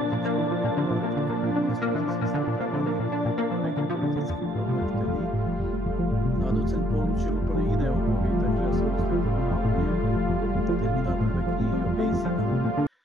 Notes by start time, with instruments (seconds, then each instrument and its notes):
Already playing: analog synth pad A#2 F3 D4, synth texture A5
0.00 analog synth bass D4
0.12 analog synth bass A#2
0.25 analog synth bass A#3
0.38 analog synth bass E3
0.51 analog synth bass F3
0.64 analog synth bass A#2
0.77 analog synth bass D3
0.90 analog synth bass A#2
1.03 analog synth bass A#3
1.16 analog synth bass D3
1.30 analog synth bass A#3
1.43 analog synth bass A#2
1.56 analog synth bass D4
1.69 analog synth bass A#2
1.82 analog synth bass A#3
1.95 analog synth bass E3
2.08 analog synth bass F3
2.21 analog synth bass A#2
2.34 analog synth bass D3
2.47 analog synth bass A#2
2.60 analog synth bass A#3
2.73 analog synth bass D3
2.86 analog synth bass A#3
2.99 analog synth bass A#2
3.12 analog synth bass D4
3.25 analog synth bass A#2
3.38 analog synth bass A#3
3.51 analog synth bass F3
3.63 analog synth bass E3
3.77 analog synth bass D3
3.90 analog synth bass F3
4.02 analog synth bass D3
4.16 analog synth bass D3
4.29 sub bass F1, analog synth bass F2, analog synth pad G3 A3 F4
4.42 analog synth bass F3
4.55 analog synth bass A2
4.68 analog synth bass C3
4.81 analog synth bass F2
4.94 analog synth bass A2
5.07 analog synth bass F2
5.20 analog synth bass F3
5.33 analog synth bass A2
5.46 analog synth bass F3
5.59 analog synth bass F2
5.72 analog synth bass A3
5.85 analog synth bass F2
5.98 analog synth bass F3
6.11 analog synth bass A2
6.24 analog synth bass C3
6.38 analog synth bass F2
6.50 analog synth bass A2
6.64 analog synth bass F2
6.77 analog synth bass F3
6.90 analog synth bass A2
7.03 analog synth bass F3
7.16 analog synth bass F2
7.29 analog synth bass A3
7.41 analog synth bass F2
7.55 analog synth bass F3
7.68 analog synth bass A2
7.81 analog synth bass C3
7.94 analog synth bass F2
8.07 analog synth bass A2
8.20 analog synth bass F2
8.33 analog synth bass F3
8.46 analog synth bass A2
8.59 analog synth bass F3
8.72 analog synth bass F2
8.85 analog synth bass A3
8.98 analog synth bass F2
9.12 analog synth bass F3
9.24 analog synth bass A2
9.38 analog synth bass C3
9.51 analog synth bass F2
9.64 analog synth bass A2
9.77 analog synth bass F2
9.90 analog synth bass F3
10.03 analog synth bass A2
10.16 analog synth bass F3
10.29 analog synth bass F2
10.42 analog synth bass A3
10.55 analog synth bass F2
10.68 analog synth bass F3
10.81 analog synth bass A2
10.94 analog synth bass C3
11.07 analog synth bass F2
11.20 analog synth bass A2
11.33 analog synth bass F2
11.46 analog synth bass F3
11.60 analog synth bass A2
11.72 analog synth bass F3
11.86 analog synth bass F2
11.99 analog synth bass A3
12.12 analog synth bass F2
12.25 analog synth bass F3
12.38 analog synth bass A2
12.51 analog synth bass C3
12.64 sub bass A#1, analog synth bass A#2, analog synth pad A#3 D5
12.77 analog synth bass D3